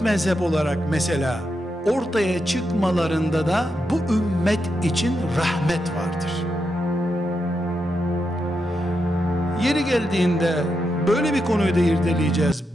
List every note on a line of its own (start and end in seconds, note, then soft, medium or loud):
0.00 12.52 F2 medium
0.00 0.50 C3 medium
0.00 12.52 F3 medium
2.63 3.65 D3 medium
3.64 4.67 C3 medium
4.70 5.21 D3 medium
5.19 6.74 D#3 loud
6.72 7.49 F3 medium
7.75 10.28 D3 medium
10.26 10.36 F3 medium
10.34 10.88 D#3 medium
10.85 12.52 F3 medium
10.85 11.90 F3 medium
11.02 12.52 A#3 medium
12.10 12.52 G#4 medium
12.44 12.52 D#3 medium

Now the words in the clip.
mezhep olarak mesela ortaya çıkmalarında da bu ümmet için rahmet vardır. Yeri geldiğinde böyle bir konuyu da irdeleyeceğiz.